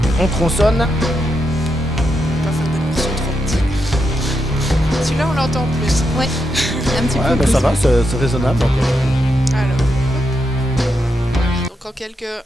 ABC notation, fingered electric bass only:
X:1
M:4/4
L:1/16
Q:"Swing" 1/4=62
K:Cm
V:1 name="Fingered electric bass" clef=bass
C,,,2 _D,,, E,,,8- E,,, C,,,2 G,,,2 | C,,,2 _D,,, E,,,8- E,,, C,,,2 G,,,2 | B,,,2 B,,, C,,8- C,, B,,,2 F,,2 |]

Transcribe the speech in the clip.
On tronçonne. Pas faire des morceaux trop petits. Celui-là, on l'entend plus. Ouais, un petit Ouais, peu mais plus. ça va, c'est c'est raisonnable encore, je trouve. Alors, hop. Voilà, donc en quelques